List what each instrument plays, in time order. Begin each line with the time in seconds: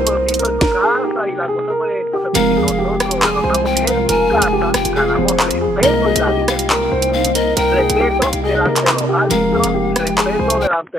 Already playing: 808-style bass C2, ambient pad C3 A#3 D#4, grand piano C5
0.07 closed hi-hat
0.29 closed hi-hat
0.34 closed hi-hat
0.39 grand piano A#4, closed hi-hat
0.45 closed hi-hat
0.61 grand piano A#4, kick, snare
0.83 grand piano G#4
1.05 grand piano G4
1.48 grand piano G#4
1.70 grand piano A#4
2.13 grand piano G4
2.33 808-style bass F1, ambient pad C3 G#3 F4, synth keys F3 C4, grand piano A#4, pan flute F5, closed hi-hat
2.38 synth keys G#3
2.57 808-style bass F2, grand piano G#4
2.68 808-style bass F1, closed hi-hat
2.79 grand piano G4
3.00 pan flute G5, cross-stick, closed hi-hat
3.11 closed hi-hat
3.21 grand piano G#4, pan flute G#5, clap
3.44 808-style bass C2, grand piano C5
3.54 closed hi-hat
3.65 pan flute G5
3.77 closed hi-hat
3.87 grand piano A#4, pan flute F5, closed hi-hat
4.09 808-style bass F1, grand piano A#4, pan flute G#5, closed hi-hat
4.31 808-style bass F2, grand piano G#4
4.42 808-style bass F1, closed hi-hat
4.53 grand piano G4
4.74 808-style bass F1, pan flute G5, cross-stick, closed hi-hat
4.85 808-style bass F1, closed hi-hat
4.96 grand piano G#4, pan flute F5
5.16 808-style bass F1, synth keys F3 C4 G#4, grand piano C5
5.28 closed hi-hat
5.39 clap
5.50 808-style bass F2, closed hi-hat
5.61 grand piano G#4
5.67 808-style bass F1
5.80 808-style bass C2, synth keys C3 A#3, ambient pad C3 A#3 D#4, grand piano A#4, pan flute D#5, closed hi-hat
5.86 synth keys D#4
6.05 grand piano G#4
6.16 808-style bass C2, closed hi-hat
6.26 grand piano G4
6.48 pan flute F5, cross-stick, closed hi-hat
6.59 closed hi-hat
6.70 grand piano A#4, pan flute G5, clap
6.92 808-style bass C2, grand piano C5
7.02 closed hi-hat
7.13 pan flute F5
7.25 closed hi-hat
7.35 grand piano A#4, pan flute D#5, closed hi-hat
7.56 808-style bass C2, grand piano A#4, pan flute G5, closed hi-hat
7.79 808-style bass C#2, grand piano G#4
7.89 808-style bass C2, closed hi-hat
8.00 grand piano G4
8.22 808-style bass C2, pan flute F5, cross-stick, closed hi-hat
8.33 808-style bass C2, closed hi-hat
8.44 grand piano G#4, pan flute D#5
8.65 808-style bass C3, grand piano A#4
8.76 clap, closed hi-hat
8.87 clap
8.98 closed hi-hat
9.09 grand piano G4
9.28 808-style bass F1, synth keys F3 C4, ambient pad G#3 F4, grand piano A#4, pan flute F5, closed hi-hat
9.34 synth keys G#3
9.52 808-style bass F2, grand piano G#4
9.63 808-style bass F1, closed hi-hat
9.74 grand piano G4
9.96 pan flute G5, cross-stick, closed hi-hat
10.07 closed hi-hat
10.17 grand piano G#4, pan flute G#5, clap
10.39 808-style bass C2, grand piano C5
10.50 closed hi-hat
10.61 pan flute G5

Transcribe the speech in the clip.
pero sí fue en su casa y la cosa pues... Entonces, si nosotros derrotamos en su casa, ganamos respeto en la liga entera. Respeto delante de los árbitros, respeto delante